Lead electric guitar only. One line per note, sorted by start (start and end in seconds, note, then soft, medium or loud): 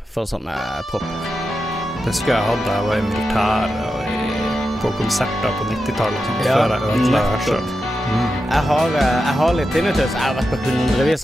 0.57 1.00 D5 medium
1.04 1.48 D5 medium
1.49 1.97 C#5 medium
1.98 2.44 B4 medium
2.45 2.93 B4 medium
2.92 3.38 A4 medium
3.38 4.04 F#4 medium
4.29 4.78 D5 loud
4.79 5.25 D5 loud
5.25 5.70 C#5 medium
5.71 6.04 B4 medium
6.08 6.19 D5 medium
6.19 6.43 C#5 medium
6.43 6.87 D5 medium
6.93 7.37 C#5 medium
7.38 8.27 D5 medium
8.57 9.25 E5 medium
9.26 9.97 E5 medium
9.97 10.19 G5 medium
10.22 11.09 A5 medium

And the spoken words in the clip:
for sånne propper. Det skulle jeg hatt da jeg var i militæret og i, på konserter på 90-tallet og sånt, Ja, før jeg ødela hørselen. Mm. Jeg har, eh, jeg har litt tinnitus. Jeg har vært på hundrevis